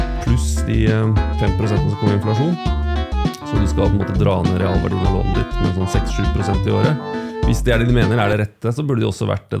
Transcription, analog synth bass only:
0.00 0.18 G1 medium
0.27 0.64 D2 loud
0.74 0.85 C2 medium
1.17 1.41 D2 medium
1.47 1.60 F#2 loud
1.77 1.89 D3 loud
2.66 3.02 D2 loud
3.12 3.23 C2 loud
3.56 3.79 D2 medium
3.86 3.98 F#2 loud
4.16 4.28 D3 medium
5.05 5.41 G1 loud
5.51 5.62 F1 loud
5.94 6.18 G1 medium
6.25 6.37 D2 medium
6.54 6.67 G2 loud
7.43 7.80 G1 loud
7.89 8.00 F1 loud

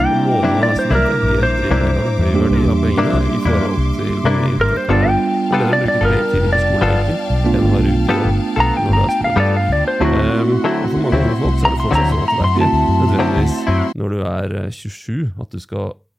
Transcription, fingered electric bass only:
0.75 muted fingered electric bass stroke soft
0.90 1.03 C2 medium
1.23 1.62 A#1 medium
1.70 1.96 C2 loud
2.18 2.44 E2 medium
2.50 2.63 C2 medium
2.65 2.92 E2 loud
3.13 3.26 C2 medium
3.45 3.58 E2 medium
3.77 3.90 C2 medium
4.09 muted fingered electric bass stroke soft
4.24 4.58 C3 loud
4.57 4.70 G#1 medium
4.88 5.15 G1 medium
5.85 muted fingered electric bass stroke soft
6.01 6.14 G1 medium
6.34 6.73 F1 medium
6.82 7.08 G1 loud
7.30 7.56 B1 medium
7.62 7.74 G1 medium
7.77 8.03 B1 medium
8.25 8.38 G1 medium
8.57 8.70 B1 medium
8.89 9.02 G1 medium
9.21 muted fingered electric bass stroke soft
9.36 9.70 G2 medium
9.68 9.82 D2 medium
10.00 10.27 D2 medium
10.96 muted fingered electric bass stroke soft
11.12 11.25 D2 medium
11.44 11.84 C2 medium
11.92 12.18 D2 loud
12.40 12.66 F#2 medium
12.72 12.85 D2 medium
12.88 13.14 F#2 medium
13.36 13.49 D2 medium
13.68 13.81 F#2 medium

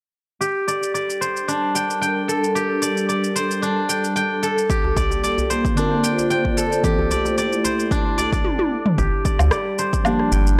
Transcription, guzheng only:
0.41 2.55 G4 medium
0.68 0.94 D5 medium
0.94 2.79 D5 medium
1.21 3.19 C5 medium
1.48 3.62 D4 medium
1.75 2.01 G5 medium
2.01 3.57 G5 medium
2.28 4.42 A4 medium
2.55 4.69 G4 medium
2.82 3.08 D5 medium
3.09 4.93 D5 medium
3.36 5.33 C5 medium
3.62 5.76 D4 medium
3.89 4.15 G5 medium
4.16 5.71 G5 medium
4.43 6.57 A4 medium
4.70 6.84 G4 medium
4.96 5.23 D5 medium
5.23 7.08 D5 medium
5.50 7.48 C5 medium
5.77 7.91 D4 medium
6.03 6.30 G5 medium
6.30 7.86 G5 medium
6.57 8.77 A4 medium
6.84 8.98 G4 medium
7.11 7.37 D5 medium
7.38 8.17 D5 medium
7.64 9.62 C5 medium
7.91 10.05 D4 medium
8.18 8.32 D5 medium
8.32 9.24 D5 medium
8.98 10.60 G4 medium
9.25 9.51 D5 medium
9.52 10.60 D5 medium
9.79 10.60 C5 medium
10.05 10.60 D4 medium
10.32 10.58 G5 medium

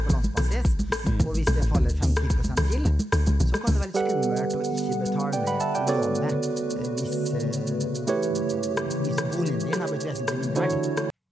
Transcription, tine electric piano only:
3.94 5.83 G3 medium
3.94 5.84 G4 medium
3.94 5.84 A4 medium
3.94 5.84 B4 medium
3.94 5.04 F#5 medium
5.33 5.47 D5 medium
5.33 5.46 G5 medium
5.47 5.60 F#5 medium
5.47 5.60 B5 medium
5.60 5.74 E5 medium
5.60 5.74 A5 medium
5.75 5.88 D5 medium
5.75 6.01 G5 medium
5.87 8.04 B3 medium
5.87 8.04 F#4 medium
5.87 8.04 A4 medium
5.87 8.04 C#5 medium
5.87 8.05 D5 medium
8.07 10.24 A3 medium
8.07 10.24 E4 medium
8.07 10.24 G4 medium
8.07 10.25 B4 medium
8.07 10.25 C#5 medium
10.55 11.10 D3 medium
10.55 11.10 D4 medium
10.55 11.10 E4 medium
10.55 11.10 F#4 medium
10.55 10.63 C5 medium
10.64 11.10 C#5 medium

